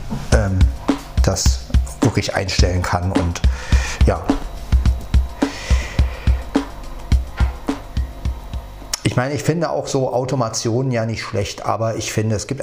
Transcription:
0.32 kick, closed hi-hat
0.47 closed hi-hat
0.61 kick, closed hi-hat
0.76 closed hi-hat
0.89 snare, clap
1.04 closed hi-hat
1.17 kick, closed hi-hat
1.32 closed hi-hat
1.46 kick, closed hi-hat
1.61 closed hi-hat
1.74 kick, closed hi-hat
1.89 closed hi-hat
2.03 snare, clap
2.17 closed hi-hat
2.31 closed hi-hat
2.46 closed hi-hat
2.59 kick, closed hi-hat
2.74 closed hi-hat
2.87 closed hi-hat
3.03 closed hi-hat
3.16 snare, clap
3.31 closed hi-hat
3.44 kick, closed hi-hat
3.58 closed hi-hat
3.72 kick, closed hi-hat
3.87 closed hi-hat
4.01 kick, closed hi-hat
4.16 closed hi-hat
4.29 snare, clap
4.44 closed hi-hat
4.57 closed hi-hat
4.72 kick, closed hi-hat
4.85 kick, closed hi-hat
5.01 closed hi-hat
5.14 kick, closed hi-hat
5.29 closed hi-hat
5.42 snare, clap
5.57 closed hi-hat
5.70 kick, closed hi-hat
5.85 closed hi-hat
5.99 kick, closed hi-hat
6.14 closed hi-hat
6.27 kick, closed hi-hat
6.42 closed hi-hat
6.56 snare, clap
6.70 closed hi-hat
6.84 closed hi-hat
6.99 closed hi-hat
7.12 kick, closed hi-hat
7.27 closed hi-hat
7.40 kick, closed hi-hat
7.56 closed hi-hat
7.69 snare, clap
7.84 closed hi-hat
7.97 kick, closed hi-hat
8.12 closed hi-hat
8.25 kick, closed hi-hat
8.40 closed hi-hat
8.53 kick, closed hi-hat
8.68 closed hi-hat
8.82 snare, clap
8.96 closed hi-hat
9.10 open hi-hat
9.25 closed hi-hat

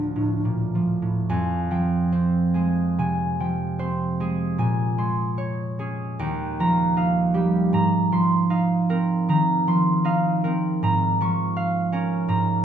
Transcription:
Already playing: D2 A2 F3 A3 D4
0.16 A2
0.45 A#2
0.75 F3
1.02 A2
1.29 F2 G#5
1.71 F3 G5
2.12 C4 C5
2.54 G#3 G#4
2.98 C3 G#5
3.40 F3 G5
3.79 C4 C5
4.20 G#3 G#4
4.58 A#2 G#5
4.98 G#3 C6
5.38 C#5
5.79 C#4 G#4
6.19 D#2 G5
6.60 F3 A#5
6.96 D#4 F5
7.34 G3 G4
7.73 G#2 A#5
8.12 F3 C6
8.50 D#4 F5
8.89 C4 A#4
9.29 D#3 A#5
9.67 F3 C6
10.05 D#4 F5
10.44 C4 A#4
10.83 G#2 A#5
11.21 F3 C#6
11.57 F5
11.92 C#4 A#4
12.28 G#2 A#5

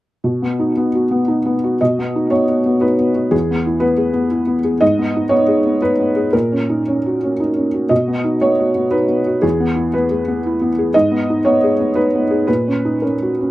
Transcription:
0.24 B2
0.42 B3
0.59 D#4
0.77 B3
0.95 F#4
1.11 B3
1.28 D#4
1.46 B3
1.64 F#4
1.81 B2 D#5
1.99 B3
2.16 D#4
2.30 B3 C#5
2.49 F#4
2.66 B3
2.81 D#4 B4
2.99 B3
3.15 F#4
3.31 E2 G#4
3.51 B3
3.66 E4
3.80 B3 B4
3.98 G#4
4.13 B3
4.31 E4
4.47 B3
4.64 G#4
4.81 G#2 D#5
4.99 B3
5.16 D#4
5.29 B3 C#5
5.48 G#4
5.66 B3
5.82 D#4 B4
5.99 B3
6.16 G#4
6.33 A#2 A#4
6.52 C#4
6.70 D#4
6.88 C#4
7.06 F#4
7.23 C#4
7.40 D#4
7.56 C#4
7.74 F#4
7.89 B2 D#5
8.08 B3
8.24 D#4
8.41 B3 C#5
8.60 F#4
8.75 B3
8.91 D#4 B4
9.08 B3
9.27 F#4
9.42 E2 G#4
9.60 B3
9.76 E4
9.94 B3 B4
10.11 G#4
10.28 B3
10.46 E4
10.61 B3
10.78 G#4
10.94 G#2 D#5
11.12 B3
11.30 D#4
11.45 B3 C#5
11.64 G#4
11.80 B3
11.95 D#4 B4
12.15 B3
12.31 G#4
12.47 A#2 B4
12.68 C#4
12.85 D#4
13.02 C#4 A#4
13.22 F#4
13.41 C#4

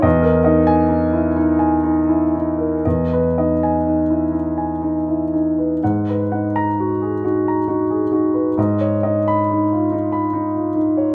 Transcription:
0.02 E2 D#5
0.22 A#4
0.44 D#4 D#5
0.67 G#5
0.89 D#4
1.13 E4
1.37 D#4
1.59 G#5
1.83 D#4
2.09 E4
2.35 D#4
2.58 A#4
2.85 E2 D#5
3.13 B4
3.38 D#4 D#5
3.63 G#5
3.87 D#4
4.10 E4
4.32 D#4
4.58 G#5
4.82 D#4
5.08 E4
5.34 D#4
5.59 B4
5.84 G#2 F#5
6.09 B4
6.32 D#4 F#5
6.56 A#5
6.80 F#4
7.02 G#4
7.24 D#4 F#4
7.48 A#5
7.68 D#4 F#4
7.90 G#4
8.12 D#4 F#4
8.34 B4
8.58 G#2 D#5
8.81 C#5
9.03 D#4 D#5
9.28 B5
9.51 D#4
9.73 F4
9.92 D#4
10.12 B5
10.33 D#4
10.55 F4
10.75 D#4
10.97 C#5

